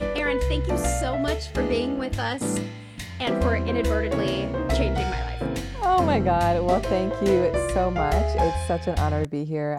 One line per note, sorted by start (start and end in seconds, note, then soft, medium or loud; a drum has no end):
0.00 0.40 G1 medium
0.00 0.24 B4 medium
0.00 0.24 D5 medium
0.26 0.66 B4 loud
0.41 0.83 C2 medium
0.41 hi-hat pedal medium
0.41 ride medium
0.69 0.83 F3 medium
0.69 0.83 A3 medium
0.69 0.83 B3 medium
0.69 0.83 D4 medium
0.69 0.84 D5 medium
0.69 ride soft
0.83 1.25 B1 medium
0.83 1.67 D5 medium
0.83 1.13 F5 medium
0.83 ride medium
1.13 1.28 E5 medium
1.26 1.68 D2 medium
1.26 1.34 A4 medium
1.26 hi-hat pedal medium
1.26 ride medium
1.55 2.10 E3 medium
1.55 2.11 G#3 medium
1.55 2.11 B3 medium
1.55 2.11 D4 medium
1.55 2.09 G#4 medium
1.55 kick medium
1.55 ride medium
1.70 1.96 E2 medium
1.97 muted upright bass stroke soft
2.12 2.38 G#2 medium
2.12 hi-hat pedal soft
2.12 ride medium
2.40 2.55 A2 medium
2.40 2.55 E3 medium
2.40 2.55 G3 medium
2.40 2.55 B3 medium
2.40 2.55 D4 medium
2.40 muted upright bass stroke soft
2.40 snare soft
2.55 2.97 A2 medium
2.55 ride medium
2.98 3.24 F2 medium
2.98 hi-hat pedal medium
2.98 ride medium
3.26 3.81 E3 medium
3.26 3.81 G3 medium
3.26 3.82 B3 medium
3.26 3.82 C4 medium
3.26 3.42 G4 medium
3.26 3.42 E5 medium
3.26 muted upright bass stroke soft
3.26 ride soft
3.40 3.83 E2 medium
3.40 3.68 E4 medium
3.40 3.67 C5 medium
3.40 ride medium
3.68 3.85 E4 medium
3.68 3.84 C5 medium
3.84 4.25 D2 medium
3.84 4.12 E4 medium
3.84 4.12 B4 medium
3.84 hi-hat pedal medium
3.84 ride medium
4.11 4.68 C3 medium
4.11 4.67 C#3 medium
4.11 4.67 E3 medium
4.11 4.67 A#3 medium
4.11 4.53 E4 medium
4.11 4.56 C#5 medium
4.11 ride soft
4.26 4.68 C#2 medium
4.26 ride medium
4.54 4.71 D#4 medium
4.54 4.70 C5 medium
4.69 5.11 C2 medium
4.69 4.95 C#3 medium
4.69 4.95 E3 medium
4.69 4.95 A#3 medium
4.69 4.95 C4 medium
4.69 4.95 E5 medium
4.69 hi-hat pedal medium
4.69 ride medium
4.73 4.97 A#4 medium
4.96 5.80 A#4 medium
4.96 5.78 F#5 loud
4.96 kick medium
4.96 crash medium
5.12 5.54 A#1 medium
5.40 5.54 C#3 medium
5.40 5.54 E3 medium
5.40 5.54 A#3 medium
5.40 5.55 C4 medium
5.55 5.97 F#1 medium
5.55 hi-hat pedal medium
5.55 ride medium
5.83 ride soft
5.97 6.39 F1 medium
5.97 6.23 E3 medium
5.97 6.24 G3 medium
5.97 6.24 A3 medium
5.97 6.24 C4 medium
5.97 ride medium
6.40 6.82 G1 medium
6.40 hi-hat pedal medium
6.40 ride medium
6.68 6.76 G4 medium
6.68 6.74 E5 medium
6.68 snare soft
6.68 ride soft
6.83 7.25 A1 medium
6.83 7.11 E4 medium
6.83 7.09 C5 medium
6.83 ride medium
7.11 7.27 E4 medium
7.11 7.27 C5 medium
7.26 7.68 F1 medium
7.26 7.54 E4 medium
7.26 7.55 B4 medium
7.26 snare soft
7.26 hi-hat pedal medium
7.26 ride medium
7.54 7.94 F4 medium
7.54 7.98 D5 loud
7.54 kick medium
7.69 8.10 A#1 medium
7.69 ride medium
7.96 8.11 G#4 medium
7.96 8.10 F5 loud
7.96 kick medium
8.11 8.53 D2 medium
8.11 8.38 G#4 medium
8.11 8.40 E5 medium
8.11 hi-hat pedal medium
8.11 ride medium
8.38 9.21 C5 medium
8.38 9.20 G#5 loud
8.38 kick medium
8.38 crash medium
8.54 8.95 E2 medium
8.97 9.25 F2 medium
8.97 hi-hat pedal medium
8.97 ride medium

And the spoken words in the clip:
Erin, thank you so much for being with us and for inadvertently changing my life. Oh my God. Well, thank you so much. It's such an honor to be here.